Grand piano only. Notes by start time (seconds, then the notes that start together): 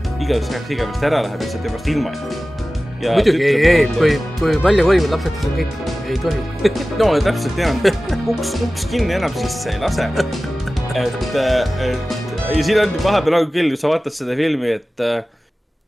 Already playing: C4 G#4
0.05 C#3 B3 D#4 E4 F#4
0.42 B3 D#4 E4 G#4
0.79 B3 D#4 E4 G#4
1.23 B3 D#4 E4 G#4
1.54 B3 D#4 E4 F#4
1.85 D#3 B3 C#4 E4 G4
2.22 B3 C#4 E4 G4
2.59 B3 C#4 E4 A#4
3.03 B3 C#4 E4 A#4
3.65 G#2 B3 D#4 F#4 G#4 B4
4.01 B3 D#4 F#4 G#4 C#5
4.46 B3 D#4 F#4 G#4 B4
4.54 C3
4.83 C4 D#4 F#4 G#4 C5
5.12 C4 D#4 F#4 G#4 A#4
5.43 C#3 C#4 E4 G#4 B4 C#5
5.79 C#4 E4 G#4 B4 E5
6.24 C#4 E4 G#4 B4 E5
6.60 C#4 E4 G#4 B4 C#5
6.90 C#4 E4 G#4 B4 D#5
7.21 A#2 D4 F4 G#4 A#4 D5
7.49 C6
7.65 D5 A#5
7.94 G#4 F5
8.10 D#3
8.38 D#4 E4 G4 A#4 C#5
8.55 G4
8.82 E4 C#5
8.99 D#3 B3 D#4 G#4 B4 D#5
9.35 B3 D#4 G#4 B4 F#5
9.44 F#5 D#6
9.71 F#4 D#5
9.88 D#3
10.15 C#4 D#4 G4 A#4 C#5
10.45 C#4 D#4 G4 A#4 D#5
10.76 B2 B3 D#4 F#4 G#4 B4
11.13 B3 D#4 F#4 G#4 B4
11.57 B3 D#4 F#4 G#4 A#4
11.93 B3 D#4 F#4 G#4 B4
12.24 B3 D#4 F#4 G#4 B4
12.54 E3 B3 D#4 E4 G#4 B4
12.91 B3 D#4 E4 G#4 C#5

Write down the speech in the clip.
igavesest ajaks igavesti ära läheb, et sa temast ilma jääd. muidugi ei, ei, kui, kui välja kolivad lapsed, siis on kõik, ei tohi. no täpselt tean, uks, uks kinni enam sisse ei lase. et, et ja siin on vahepeal on küll, sa vaatad seda filmi, et,